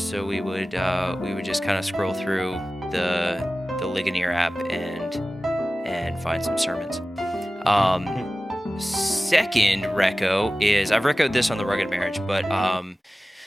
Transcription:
grand piano
Already playing: F2 A3
0.33 G3 A3 D#4 F4
0.76 C2 D#5
1.07 C4 C5
1.20 G3 A3 D#4 F4
1.50 D4 D5
1.64 G2
1.94 E4 E5
2.08 G3 B3 F#4
2.38 F#4 F#5
2.52 D2 F#4 F#5
2.82 G4 G5
2.96 G3 B3 F#4
3.26 E4 E5
3.38 C2 D#4 D#5
3.69 C4 C5
3.83 A#3 C4 D#4
4.27 F2
4.56 C4 C5
4.71 A3 D4 D#4 F4 G4
4.99 D4 D5
5.14 A#1 D3
5.44 E4 E5
5.58 A#3 C4 D4 G4
5.88 F4 F5
6.01 F1
6.30 E4 E5
6.44 A#3 C4 D4 G4 E5
6.48 E4
6.75 D4 D5
6.89 F2 D#4 D#5
7.18 F4 F5
7.33 G#3 D#4 F4 G4
7.77 A#1 D3
8.06 G4 G5
8.21 G#3 A#3 C4 D4 G4
8.50 A4 A5
8.65 D#2 G3
8.94 G4 G5
9.10 G3 D4 D#4 F4
9.39 F4 F5
9.54 A#1
9.82 D#4 D#5
9.97 G3 D4 D#4 F4
10.40 D2 F#4 F#5
10.85 F#3 C4 D4 E4
11.28 A1 A2
11.56 C4 C5
11.71 F#3 C4 D4 E4 C5
12.00 D4 D5
12.15 G2
12.43 E4 E5
12.58 G3 B3 F#4 F#5

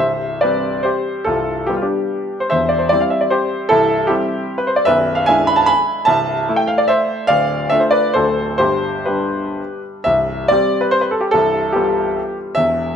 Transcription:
grand piano
Already playing: C5 E5
0.00 C1 C2
0.41 G3 C4 G4 B4 D5
0.83 G4 C5
1.25 C1 C2 F4 A4
1.67 G3 B3 F4 G4
1.76 F4
1.82 D4 G4
2.40 C5
2.50 E1 E2 C5 E5
2.69 D5
2.79 C5
2.89 G3 C4 E4 D5
3.00 F5
3.10 E5
3.21 D5
3.30 G4 C5
3.69 C1 C2 E4 A4
4.07 G3 C4 E4 G4
4.58 B4
4.67 C5
4.76 D5
4.85 B0 B1 B4 E5
5.15 F5
5.26 G#3 D4 E4 E5 G#5
5.47 B5
5.56 A5
5.66 G#5 B5
6.05 C1 C2 E5 A5
6.49 A3 E4
6.56 G5
6.67 F5
6.78 D5
6.88 C5 E5
7.27 D1 D2 D5 F5
7.70 A3 D4 F4 E5
7.80 C5
7.91 B4 D5
8.14 D1 D2 A3 D4 F#4 A4 C5
8.58 G1 G2 G4 C5
9.06 G3 D4 G4 B4
10.04 C1 C2 E5
10.48 G3 C4 G4 D5
10.81 B4
10.91 C5
11.01 B4
11.11 A4
11.21 G4
11.31 C1 C2 A4
11.73 G3 B3 F4 G4
12.55 E1 E2 E5

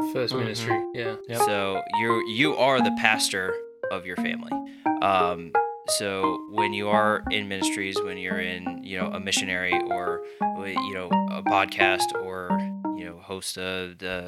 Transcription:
handbells
0.00 D#4
0.34 G4
0.70 F4 G5
1.05 G4
1.40 G#4 G#5
1.75 F5
1.94 A#5
2.09 F4 C6
2.45 G4
2.79 A#3 G#5
3.14 C#4
3.49 A#4
3.83 C5
4.18 A#3
4.52 C#4
4.86 D#4 G5
5.20 G#4
5.55 A#4 G#5
5.88 D#5
6.23 D#4 C6
6.58 F4 A#5
6.92 G#3 G#5
7.27 C4
7.62 D#4
7.96 G#4
8.31 G#3
8.66 C4
9.01 G#3
9.37 C4
9.72 F4 G5
9.91 F5
10.07 G#4
10.41 G#3 G#5
10.76 C4 C6
11.11 G3 A#5
11.46 D#4 G5
11.81 F4 G5
12.00 G#5
12.15 A#4
12.50 G3 A#5
12.85 D#4

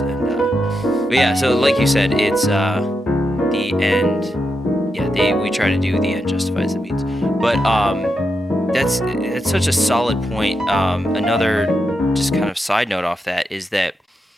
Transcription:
grand piano
Already playing: C#2 B4
0.20 A#3 B3 C#4 D#4 F4
0.39 B4
0.52 G#1
0.83 A#3 B3 C#4 D#4 F4
1.15 F#2 F#5
1.46 G#3 A#3 D#4 E4 F#4 A#4
1.66 C#5
1.76 C#2 C#3 A4
1.80 A#4
2.10 G#3 A#3 D#4 E4 F#4
2.27 A#4
2.31 B4
2.43 G#2
2.74 G#3 B3 F#4
3.06 C#2 F3
3.38 A#3 B3 C#4 D#4 F4
3.70 F#2 A#3 E4 F#4 A#4
3.92 B3 B4
4.01 E3 F#3 G#3 A#3 D#4 G#4 A#4 D#5
4.34 C#2
4.65 E3 F#3 G#3 A#3 D#4
4.98 B1 C#4 G#4 A4 C#5
5.18 D#4 A4 B4 D#5
5.26 G#3 A3 B3 C#4 F5
5.31 D#4 F#4 C#5 D#5 F#5
5.61 F#1 F#2
5.92 G#3 A3 B3 C#4 D#4
6.24 F#2 A#3
6.56 F#3 G#3 A#3 D#4 E4
6.90 C#2 C#3
7.21 F#3 G#3 A#3 D#4 E4
7.40 A#5
7.53 C#2 C#3 B5
7.72 G#5
7.85 B3 C#4 E4 E5
8.04 C#5
8.16 F#2 D#5
8.50 F#3 G#3 A#3 D#4 E4
8.69 C#5
8.81 B1 B4
9.01 F#4
9.13 G#3 A3 B3 C#4 D#4
9.45 F#1
9.76 G#3 A3 B3 C#4 D#4
10.09 C2
10.39 A3 C4 D#4
10.60 B5
10.72 F#1 A5
11.05 A3 C4 D#4
11.23 F5
11.36 F#2 E5
11.57 D#5
11.68 E3 F#3 G#3 A#3 D#4 C#5
11.88 A#4
11.99 C#2 C#3
12.31 E3 F#3 G#3 A#3 D#4

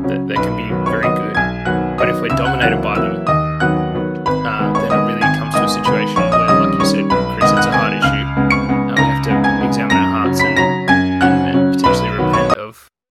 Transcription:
grand piano
0.03 C#3 F#3 C#4
0.36 B1 B4 B5
0.70 D#3 F#3 B3
0.86 C#5 C#6
1.03 D#3 F#3 B3 D#5 D#6
1.35 B1 G#5 G#6
1.65 D#3 F#3 B3 F#5 F#6
1.98 D#3 F#3 B3 D#5 D#6
2.30 C#2 E5 E6
2.45 F#5 F#6
2.62 E3 F#3 A#3 F#5 F#6
2.95 E3 F#3 A#3 E5 E6
3.27 D#2 D#5 D#6
3.60 D#3 F#3 B3 F#5 F#6
3.94 D#3 F#3 B3
4.26 G#1 B4 B5
4.59 D#3 G#3 B3
4.75 C#5 C#6
4.90 D#3 G#3 B3 D#5 D#6
5.21 G#1 G#5 G#6
5.54 D#3 G#3 B3 D#5 D#6
5.85 D#3 G#3 B3 B4 B5
6.16 A#1 C#5 C#6
6.32 D#5 D#6
6.48 D#3 G3 C#4 D#5 D#6
6.80 D#3 G3 C#4 C#5 C#6
7.10 B1 B4 B5
7.41 D#3 G#3 B3 D#5 D#6
7.57 F#5 F#6
7.72 D#3 G#3 B3 G#5 G#6
8.02 C#2 F5 F6
8.37 C#3 G#3 B3
8.50 C#6 C#7
8.69 C#3 G#3 B3
8.97 C#2 A#5 A#6
9.29 C#3 G#3 B3
9.44 G#5 G#6
9.60 C#3 G#3 B3
9.90 F#2 A#5 A#6
10.24 C#3 F#3 C#4
10.40 B5 B6
10.56 C#3 F#3 C#4 A#5 A#6
10.88 F#2 G#5 G#6
11.21 C#3 F#3 C#4 F#5 F#6
11.53 C#3 F#3 C#4
11.84 B1 B4 B5
12.18 D#3 F#3 B3
12.33 C#5 C#6
12.50 D#6

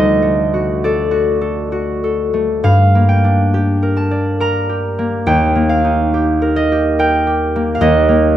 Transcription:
harp
Already playing: D2 A3 A4 D#5
0.22 A3
0.54 F#4
0.84 A4 D5
1.11 F#4
1.41 A4
1.72 F#4
2.04 A4
2.34 A3
2.64 G2 F5
2.95 A#3
3.09 G5
3.24 D4
3.54 G4
3.83 A#4
3.97 A5
4.11 D5
4.40 A#4 A#5
4.69 G4
4.99 A#3
5.27 D#2 G5
5.55 A#3
5.69 F5
5.84 D#4
6.14 G4
6.42 A#4
6.56 D#5
6.72 G4
6.99 A#4 G5
7.27 G4
7.56 A#3
7.75 F5
7.81 D#2 D#5
8.09 A#3

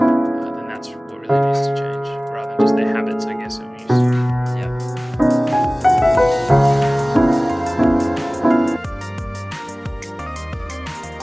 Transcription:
upright piano
Already playing: C#3
0.00 B3 C#4 E4
1.29 C#3
2.59 A3 C#4 G#4
3.89 B2
5.19 B3 C#4 D#4
5.53 G#5
5.84 F#5
6.02 E5
6.17 B4
6.49 C#2 C#3
7.15 B3 C#4 E4
7.78 B3 C#4 E4
8.43 B3 C#4 E4

